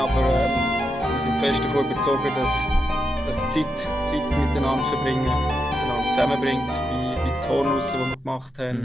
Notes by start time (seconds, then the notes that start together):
Already playing: F4
0.07 A#1 A#3 F4 A#4 C#5 F5 G5
0.11 C#3
0.31 F5
0.55 F2 F4 A#4 C#5 F5
0.79 A#4 C#5 F5 G#5
1.02 D#2 D#3 G4 A#4 D#5 G5
1.48 A#1 G4 A#4 D#5 G5
1.94 G#1 C3 G#3 D#4 G#4 C5 D#5 G#5
2.20 G5
2.28 F5
2.35 G5
2.41 A#1 G#4 C5 D#5 G#5
2.68 C2 G5
2.89 C2 C3 A#3 D#4 C5 D#5 G5 A#5
3.17 D5
3.36 G2 C5 D#5 G5 A#5
3.63 D5
3.84 G1 D3 B3 D4 G4 B4 D5 G5
4.30 D2 D4 B4 D5 F5 G5
4.56 B4 D5 G5
4.77 D2 C4 F#4 A4 C5 D5 F#5
5.25 D2 A4 C5 D5 F#5
5.49 C5 D5 F#5 A5
5.71 G1 B3 D4 G4 B4 G5
5.97 G5
6.20 D2 D4 G4 B4 G5
6.45 G4 B4 G5
6.67 D#2 D#3 G3 F4 G4 A#4 D#5 F5
7.16 D#2 G4 A#4 C5 D#5 F5
7.42 A#4 D5 D#5 F5
7.63 F2 C3 G#3 F4 G#4 C5 F5
7.88 F5
8.10 F#2 F4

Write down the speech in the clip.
Aber ähm, wir sind fest davon überzeugt, dass, dass Zeit, Zeit miteinander verbringen, miteinander zusammenbringt, wie, wie das Hornussen, das wir gemacht haben.